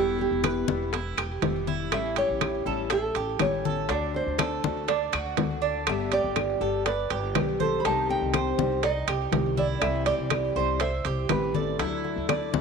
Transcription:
Already playing: upright bass E1, steel-string acoustic guitar B2 E3 G3 B3 E4, cuban tres E4, nylon-string guitar G4
0.19 nylon-string guitar G4, high bongo, high conga
0.31 upright bass E1
0.44 cuban tres B4, high bongo, high conga, high timbale, low timbale, claves
0.68 upright bass E1, steel-string acoustic guitar E3 G3 B3 E4, high bongo, high conga
0.93 cuban tres E4, muted steel-string acoustic guitar stroke, high bongo, high conga, high timbale
1.18 upright bass E1, cuban tres G4, high bongo, high conga, high timbale, claves
1.42 upright bass E1, steel-string acoustic guitar E3 G3 B3 E4, high bongo, low bongo, high conga, high timbale, low timbale
1.67 cuban tres E4, high conga
1.91 upright bass A1, steel-string acoustic guitar E3 G3 C#4 E4, nylon-string guitar E5, high bongo, high conga, high timbale, claves
2.16 cuban tres G4, nylon-string guitar C#5, high bongo, high conga, high timbale
2.29 upright bass A1
2.41 high bongo, high conga, high timbale, low timbale, claves
2.66 upright bass A1, steel-string acoustic guitar G3 C#4 E4, cuban tres A4, high bongo, high conga
2.90 nylon-string guitar A4, cuban tres E5, muted steel-string acoustic guitar stroke, high bongo, high conga, high timbale
3.15 upright bass A1, cuban tres G4, high bongo, high conga, high timbale
3.39 upright bass A1, steel-string acoustic guitar E3 G3 C#4 E4, nylon-string guitar C#5, high bongo, low bongo, high conga, high timbale, low timbale, claves
3.65 cuban tres A4, high conga
3.89 upright bass D2, steel-string acoustic guitar D3 A3 D4 F#4, cuban tres D4, nylon-string guitar D5, high bongo, high conga, high timbale
4.14 nylon-string guitar C5, high bongo, high conga
4.26 upright bass D2
4.38 cuban tres A4, high bongo, high conga, high timbale, low timbale, claves
4.64 upright bass D2, steel-string acoustic guitar A3 D4 F#4, high bongo, high conga
4.88 cuban tres D4, muted steel-string acoustic guitar stroke, high bongo, high conga, high timbale
5.13 upright bass D2, cuban tres F#4, high bongo, high conga, high timbale, claves
5.37 upright bass D2, steel-string acoustic guitar D3 A3 D4 F#4, high bongo, low bongo, high conga, high timbale, low timbale
5.62 cuban tres D4
5.86 upright bass G1, steel-string acoustic guitar D3 G3 B3 G4, nylon-string guitar E5, high bongo, high conga, high timbale, claves
6.12 cuban tres G4, nylon-string guitar D5, high bongo, high conga, high timbale
6.24 upright bass G1
6.36 high bongo, high conga, high timbale, low timbale, claves
6.61 upright bass G1, steel-string acoustic guitar G3 B3 G4, cuban tres A4, high bongo, high conga
6.85 nylon-string guitar B4, cuban tres D5, muted steel-string acoustic guitar stroke, high bongo, high conga, high timbale
7.10 upright bass G1, cuban tres G4, high bongo, high conga, high timbale
7.35 upright bass B1, steel-string acoustic guitar D3 G3 B3 G4, high bongo, low bongo, high conga, high timbale, low timbale, claves
7.60 nylon-string guitar A4, cuban tres C5, high conga
7.80 nylon-string guitar B5
7.85 upright bass C2, steel-string acoustic guitar C3 D#3 G3 C4 G4, cuban tres D#4, nylon-string guitar A5, high bongo, high conga, high timbale
8.09 nylon-string guitar G5, high bongo, high conga
8.21 upright bass C2
8.34 cuban tres C5, high bongo, high conga, high timbale, low timbale, claves
8.58 upright bass C2, steel-string acoustic guitar D#3 G3 C4 G4, high bongo, high conga
8.83 cuban tres D#4, nylon-string guitar D#5, muted steel-string acoustic guitar stroke, high bongo, high conga, high timbale
9.08 upright bass C2, cuban tres G4, high bongo, high conga, high timbale, claves
9.32 upright bass C2, steel-string acoustic guitar D#3 G3 C4 G4, high bongo, low bongo, high conga, high timbale, low timbale
9.57 cuban tres E4, nylon-string guitar D5, high conga
9.81 upright bass C2, steel-string acoustic guitar C3 E3 G3 C4 E4, nylon-string guitar E5, high bongo, high conga, high timbale, claves
10.06 cuban tres G4, nylon-string guitar D5, high bongo, high conga, high timbale
10.18 upright bass C2
10.30 high bongo, high conga, high timbale, low timbale, claves
10.56 upright bass C2, steel-string acoustic guitar E3 G3 C4 E4, cuban tres C5, high bongo, high conga
10.80 nylon-string guitar C5, cuban tres E5, muted steel-string acoustic guitar stroke, high bongo, high conga, high timbale
11.05 upright bass C2, cuban tres G4, high bongo, high conga, high timbale
11.29 upright bass A1, steel-string acoustic guitar E3 G3 C4 E4, nylon-string guitar B4, high bongo, low bongo, high conga, high timbale, low timbale, claves
11.54 nylon-string guitar A4, cuban tres D5, high conga
11.79 upright bass D2, steel-string acoustic guitar D3 F#3 A3 D4 E4, cuban tres E4, high bongo, high conga, high timbale
12.04 high bongo, high conga
12.16 upright bass D2
12.29 cuban tres D5, high bongo, high conga, high timbale, low timbale, claves
12.53 upright bass D2, steel-string acoustic guitar F#3 A3 D4 E4, high bongo, high conga

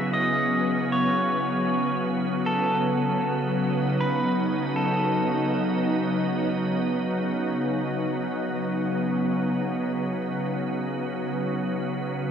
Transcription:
Already playing: ambient pad C#3 F#3 B3 E4, pedal steel guitar E5
0.13 pedal steel guitar D#5
0.92 pedal steel guitar C#5
2.46 pedal steel guitar A4
3.60 ambient pad D#4
4.01 pedal steel guitar B4
4.76 pedal steel guitar A4
7.06 ambient pad C#3

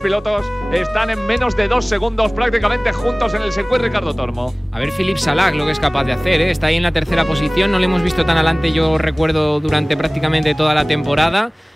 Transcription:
Already playing: upright bass F#1, upright piano G#3 C#4 F#4 B4, trumpet C#5
0.00 open hi-hat
0.38 upright bass F#1, trumpet B4, open hi-hat
0.61 upright piano G#3 C#4 F#4 B4
0.75 trumpet D#5, closed hi-hat
0.88 snare
0.99 snare, open hi-hat
1.13 trumpet C#5, closed hi-hat
1.36 upright bass E1, trumpet B4, kick, ride
1.49 upright bass F#1
1.73 upright piano F#3 B3 E4 A4
1.87 open hi-hat
2.23 upright piano G#3 C#4 F#4 C#5, closed hi-hat
2.60 upright bass F#1, trumpet B4, open hi-hat
2.97 upright piano G#3 C#4 F#4 B4, trumpet D#5, closed hi-hat
3.22 open hi-hat
3.36 trumpet C#5, closed hi-hat
3.60 trumpet B4, open hi-hat
3.72 upright bass F#1, upright piano F#3 B3 E4 A4, open hi-hat
4.10 closed hi-hat
4.34 open hi-hat
4.48 closed hi-hat
4.80 upright bass F#1, trumpet C5
4.84 trumpet C#5, open hi-hat
5.21 upright piano F#3 B3 E4 A4, trumpet B4, closed hi-hat
5.46 open hi-hat
5.59 trumpet G#4, closed hi-hat
5.83 trumpet F#4, kick, ride
5.96 upright bass F#1, upright piano A3 D4 G4 C5
6.20 upright piano G#3 C#4 F#4 B4
6.34 open hi-hat
6.71 closed hi-hat
7.07 upright bass F#1, upright piano G3 C4 F4 A#4, open hi-hat
7.12 trumpet C#5
7.31 upright piano G#3 C#4 F#4 B4
7.46 trumpet B4, closed hi-hat
7.70 open hi-hat
7.82 upright piano G#3 C#4 F#4 B4, trumpet G#4, closed hi-hat
8.06 trumpet F#4, kick, ride
8.19 upright bass C#2, upright piano A3 D4 G4 C5
8.43 upright piano G#3 C#4 F#4 B4
8.69 snare
8.81 snare
8.93 snare
9.17 upright bass E2, kick, crash
9.31 upright bass F#2
9.68 upright bass G#2, upright piano C#4 F#4 G#4 A4, hi-hat pedal, ride
9.92 upright piano D#5, muted upright bass stroke, ride
10.05 upright bass C#2, hi-hat pedal, ride
10.11 upright piano E5
10.32 upright piano F#5
10.42 upright bass B1, upright piano G#5, ride
10.79 upright bass A1, upright piano F#3 B3 E4 G#4, hi-hat pedal, ride
10.83 upright piano F#5
11.04 upright piano D#5, ride
11.17 upright bass G#1, hi-hat pedal, ride
11.21 upright piano E5

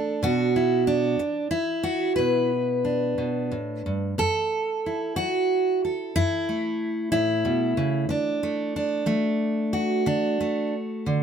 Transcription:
Already playing: steel-string acoustic guitar A3 D4 A4
0.23 steel-string acoustic guitar B2 F#4
0.56 steel-string acoustic guitar E4
0.87 steel-string acoustic guitar D4
1.19 muted steel-string acoustic guitar stroke
1.51 steel-string acoustic guitar E4
1.83 steel-string acoustic guitar F#4
2.16 steel-string acoustic guitar B2 B4
2.85 steel-string acoustic guitar D4
3.18 steel-string acoustic guitar B2
3.52 steel-string acoustic guitar A2
3.86 steel-string acoustic guitar G2
4.18 steel-string acoustic guitar F#2 A4
4.86 steel-string acoustic guitar E4
5.16 steel-string acoustic guitar F#3 F#4
5.85 steel-string acoustic guitar A4
6.16 steel-string acoustic guitar F#2 E4
6.49 steel-string acoustic guitar A3
7.12 steel-string acoustic guitar A2 E4
7.45 steel-string acoustic guitar B2
7.77 steel-string acoustic guitar C#3
8.09 steel-string acoustic guitar D3 D4
8.43 steel-string acoustic guitar A3
8.76 steel-string acoustic guitar D4
9.06 steel-string acoustic guitar F#3 A3
9.73 steel-string acoustic guitar F#4
10.06 steel-string acoustic guitar D3 D4
10.41 steel-string acoustic guitar A3
11.06 steel-string acoustic guitar D3

